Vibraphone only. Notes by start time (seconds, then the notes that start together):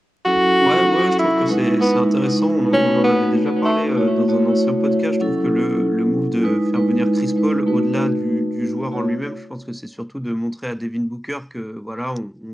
0.25 F#3 C#4 E4 A4
1.48 G#3 D#4 E4 B4
1.80 G#3 D#4 E4 B4
2.41 G#3 D#4 E4 B4
2.71 A3 D#4 F#4 B4
3.96 A3 E4 F#4 C#5
4.28 A3 E4 F#4 C#5
5.20 F#3 C#4 E4 A4
6.43 G#3 D#4 E4 B4
6.75 G#3 D#4 E4 B4
7.36 G#3 D#4 E4 B4
7.66 A3 D#4 F#4 B4
8.91 A3 E4 F#4 C#5
9.23 A3 E4 F#4 C#5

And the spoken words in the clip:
Ouais, ouais, je trouve que c'est intéressant. On, en avait déjà parlé euh, dans un ancien podcast. Je trouve que le, le move de faire venir Chris Paul au-delà du, du joueur en lui-même, je pense que c'est surtout de montrer à Devin Booker que voilà, on,